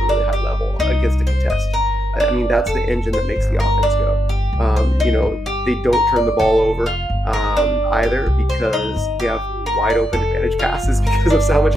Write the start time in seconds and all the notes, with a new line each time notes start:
Already playing: G1
0.09 D4
0.33 G4
0.79 C2 D#4
1.27 C5
1.50 G1 D#5
1.73 A#4
2.20 D4
2.66 F1 A4
3.13 C5
3.36 G1
3.60 A#4
3.83 D4
4.29 G4
4.53 C2
4.76 C5
5.00 D#4
5.23 G1
5.46 G4
5.93 A#4
6.16 D5
6.39 F1 A4
6.86 F4
7.10 G1
7.33 A#4
7.57 D4
8.03 G4
8.26 C2
8.50 C5
8.73 D#4
8.96 G1
9.20 G4
9.66 A#4
9.90 D5
10.13 F1 A4
10.59 F4
10.83 G1
11.07 A#4
11.30 D4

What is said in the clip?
a really high level against a contest. I mean that's the engine that makes the offense go. Um, you know they don't turn the ball over um, either because they have wide open advantage passes because of how much